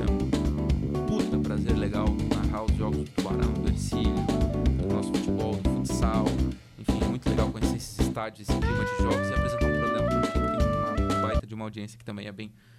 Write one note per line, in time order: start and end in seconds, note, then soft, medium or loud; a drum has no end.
0.07 0.23 G3 medium
0.07 0.22 B3 medium
0.07 0.23 D4 medium
0.07 0.23 G4 medium
0.07 kick medium
0.07 ride medium
0.07 high conga medium
0.20 0.30 C2 medium
0.20 ride medium
0.32 0.72 D2 medium
0.32 0.47 G3 medium
0.32 0.47 B3 medium
0.32 0.47 D4 medium
0.32 0.47 E4 medium
0.32 snare medium
0.45 kick medium
0.45 hi-hat pedal medium
0.45 ride medium
0.45 low conga medium
0.57 0.70 G3 medium
0.57 0.69 B3 medium
0.57 0.70 D4 medium
0.57 0.70 E4 medium
0.57 ride medium
0.69 0.84 G1 medium
0.69 kick loud
0.69 ride medium
0.69 low conga medium
0.83 1.02 D2 medium
0.94 1.40 A3 medium
0.94 1.39 B3 medium
0.94 1.40 D4 medium
0.94 1.39 F#4 loud
0.94 hi-hat pedal medium
0.94 ride medium
0.94 low conga medium
1.08 ride medium
1.19 muted fretless electric bass stroke soft
1.19 snare loud
1.19 ride medium
1.19 high conga medium
1.32 1.62 D2 medium
1.44 hi-hat pedal medium
1.44 ride medium
1.44 low conga medium
1.58 ride medium
1.58 high conga medium
1.68 1.89 G1 medium
1.68 1.84 A3 medium
1.68 1.84 B3 medium
1.68 1.84 D4 medium
1.68 1.84 F#4 medium
1.68 kick medium
1.68 ride medium
1.93 2.04 F#1 medium
1.93 2.54 A3 medium
1.93 2.54 B3 medium
1.93 2.54 D4 medium
1.93 2.54 E4 medium
1.93 hi-hat pedal medium
1.93 ride medium
2.07 kick medium
2.07 ride medium
2.07 high conga medium
2.19 2.29 G1 medium
2.19 snare soft
2.19 ride medium
2.31 2.51 G1 medium
2.31 snare loud
2.43 kick medium
2.43 hi-hat pedal medium
2.43 ride medium
2.43 low conga medium
2.57 ride medium
2.68 2.82 G1 medium
2.68 kick loud
2.68 ride medium
2.68 low conga medium
2.80 3.00 D2 medium
2.93 hi-hat pedal medium
2.93 ride soft
2.93 low conga medium
3.06 ride medium
3.17 muted fretless electric bass stroke soft
3.17 snare loud
3.17 ride medium
3.17 high conga medium
3.30 3.60 D2 medium
3.30 3.67 A3 medium
3.30 3.67 B3 medium
3.30 3.67 D4 medium
3.30 3.67 F#4 medium
3.42 kick medium
3.42 hi-hat pedal medium
3.42 ride medium
3.42 low conga medium
3.55 ride medium
3.55 high conga medium
3.67 3.87 G1 medium
3.67 kick medium
3.67 ride medium
3.91 4.02 F#1 medium
3.91 4.00 A3 medium
3.91 4.00 B3 medium
3.91 4.00 D4 medium
3.91 4.00 F#4 loud
3.91 hi-hat pedal medium
3.91 ride medium
4.04 4.19 A3 medium
4.04 4.20 B3 medium
4.04 4.20 D4 medium
4.04 4.19 F#4 medium
4.04 kick medium
4.04 ride medium
4.04 high conga medium
4.16 4.27 G1 medium
4.16 4.32 G5 medium
4.16 snare soft
4.16 ride medium
4.29 4.66 G1 medium
4.29 4.44 A3 medium
4.29 4.44 B3 medium
4.29 4.44 D4 medium
4.29 4.44 F#4 medium
4.29 snare medium
4.34 4.49 E5 medium
4.41 kick medium
4.41 hi-hat pedal medium
4.41 ride medium
4.41 low conga medium
4.50 4.65 D5 medium
4.50 ride medium
4.54 4.66 A3 medium
4.54 4.66 B3 medium
4.54 4.66 D4 medium
4.54 4.66 F#4 medium
4.65 4.81 C2 medium
4.65 kick loud
4.65 ride medium
4.65 low conga medium
4.79 4.99 G2 loud
4.90 5.35 G3 medium
4.90 5.35 B3 medium
4.90 5.35 D4 medium
4.90 5.35 E4 medium
4.90 hi-hat pedal medium
4.90 ride soft
4.90 low conga medium
5.03 ride medium
5.14 muted fretless electric bass stroke soft
5.14 snare medium
5.14 ride medium
5.14 high conga medium
5.28 5.57 G2 medium
5.39 hi-hat pedal medium
5.39 ride medium
5.39 low conga medium
5.52 snare soft
5.52 ride medium
5.52 high conga medium
5.65 5.85 C2 medium
5.65 5.81 G3 medium
5.65 5.80 B3 medium
5.65 5.80 D4 medium
5.65 5.80 E4 medium
5.65 kick medium
5.65 ride medium
5.89 6.00 B1 medium
5.89 6.50 G3 medium
5.89 6.50 B3 medium
5.89 6.50 D4 medium
5.89 6.50 E4 medium
5.89 hi-hat pedal medium
5.89 ride medium
6.02 kick medium
6.02 ride medium
6.02 high conga medium
6.14 6.25 C2 medium
6.14 snare soft
6.14 ride medium
6.26 6.47 C2 medium
6.26 snare loud
6.38 kick medium
6.38 hi-hat pedal medium
6.38 ride medium
6.38 low conga medium
6.51 ride medium
6.88 6.98 C2 medium
6.88 6.98 B3 medium
6.88 6.98 C4 medium
6.88 6.98 E4 medium
6.88 kick medium
6.88 snare medium
6.88 low conga medium
7.01 7.11 C2 medium
7.01 7.10 B3 medium
7.01 7.10 C4 medium
7.01 7.10 E4 medium
7.01 kick medium
7.01 snare medium
7.01 low conga medium
7.26 7.35 C2 medium
7.26 7.35 B3 medium
7.26 7.35 C4 medium
7.26 7.35 E4 medium
7.26 kick medium
7.26 snare medium
7.26 low conga medium
7.37 7.48 C2 medium
7.37 7.47 B3 medium
7.37 7.47 C4 medium
7.37 7.47 E4 medium
7.37 kick medium
7.37 snare medium
7.37 low conga loud
7.61 7.73 C2 medium
7.61 7.72 B3 medium
7.61 7.72 C4 loud
7.61 7.72 E4 medium
7.61 kick medium
7.61 snare medium
7.61 low conga medium
7.99 8.10 C2 medium
7.99 8.08 B3 medium
7.99 8.08 C4 medium
7.99 8.08 E4 medium
7.99 kick medium
7.99 snare medium
7.99 low conga medium
8.48 8.59 C2 medium
8.48 8.57 B3 loud
8.48 8.57 C4 loud
8.48 8.57 E4 loud
8.48 kick medium
8.48 snare medium
8.48 low conga medium
8.62 8.82 G1 medium
8.62 9.08 B4 medium
8.62 kick medium
8.62 crash medium
8.75 snare soft
8.75 ride medium
8.86 hi-hat pedal medium
8.99 9.29 G2 medium
8.99 kick medium
8.99 ride soft
9.10 9.57 D5 loud
9.10 snare medium
9.10 hi-hat pedal medium
9.10 ride medium
9.24 ride soft
9.36 9.46 F#1 medium
9.36 kick medium
9.36 hi-hat pedal medium
9.49 ride medium
9.58 9.81 D2 medium
9.58 9.76 A3 medium
9.58 9.76 B3 medium
9.58 9.76 D4 medium
9.58 9.77 F#4 medium
9.58 10.09 D5 loud
9.58 kick medium
9.58 hi-hat pedal medium
9.58 ride medium
9.74 ride medium
9.85 10.01 A3 medium
9.85 10.01 B3 medium
9.85 10.01 D4 medium
9.85 10.01 F#4 medium
9.85 muted fretless electric bass stroke soft
9.85 hi-hat pedal medium
9.98 10.19 B1 medium
9.98 ride medium
10.08 10.26 A3 medium
10.08 10.26 B3 medium
10.08 10.26 D4 medium
10.08 10.26 F#4 medium
10.08 10.59 E5 loud
10.08 hi-hat pedal medium
10.08 ride medium
10.23 snare medium
10.23 ride medium
10.35 10.46 B1 medium
10.35 10.95 A3 medium
10.35 10.95 B3 medium
10.35 10.95 D4 medium
10.35 10.95 A4 medium
10.35 kick medium
10.35 hi-hat pedal medium
10.48 muted fretless electric bass stroke soft
10.48 ride medium
10.58 10.80 G1 medium
10.58 10.96 D5 loud
10.58 kick loud
10.58 hi-hat pedal medium
10.58 ride medium
10.73 ride medium
10.86 hi-hat pedal medium
10.95 11.27 G2 medium
10.95 11.33 E5 loud
10.95 kick medium
10.95 ride medium
11.10 snare medium
11.10 hi-hat pedal medium
11.10 ride medium
11.23 ride medium
11.32 11.40 F#1 medium
11.32 11.40 D5 loud
11.32 kick medium
11.32 hi-hat pedal medium